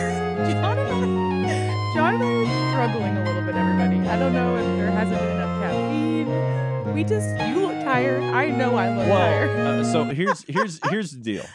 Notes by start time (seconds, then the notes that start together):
Already playing: F2 F#4 G#4 A#4 F5
0.09 F#5
0.37 G#2 F5
0.63 D#5
0.77 C#5
0.85 A#3 F#4 A#4
0.89 F#2 F#4 C#6
1.16 A#5
1.31 G#5
1.42 G#2 F#5
1.69 C6
1.94 A#2 F4 A#5
2.22 C#6
2.43 D#4 F#4 A#4
2.47 C3 D#4 C6
2.74 A#5
2.88 G#5
2.99 G#2 D#4 F#5
3.25 C6
3.52 F#2 A#5
3.79 F#5
4.02 F2 C4 D#4 A4
4.06 F2 F4 F5
4.33 D#5
4.47 C#5
4.56 A#3 C#4 A#4 C5
4.60 F#2
4.87 F5
5.11 F2 C4 F4 A4
5.15 F2 D#5
5.43 C5
5.67 A#2 C#4 F4 A#4 C5
5.72 A#2
6.27 C3 A#4 D#5
6.56 C#5
6.71 C5
6.84 G#2 A#4
7.13 D#5
7.36 D#4 F#4 A#4 G#5
7.41 D#3
7.67 F#5
7.81 F5
7.93 B2 F#4 D#5
8.21 G#5
8.49 A#2 A#4 F#5
8.75 F5
8.98 D#4 G#4 B4
9.02 G#2 G#4 D#5
9.30 C#5
9.56 A#2 D#5
9.84 F5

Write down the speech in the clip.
Jon and I Jon and I are struggling a little bit, everybody. I don't know if there hasn't been enough caffeine. We just you look tired. I know I look well, tired. uh, so here's here's here's the deal.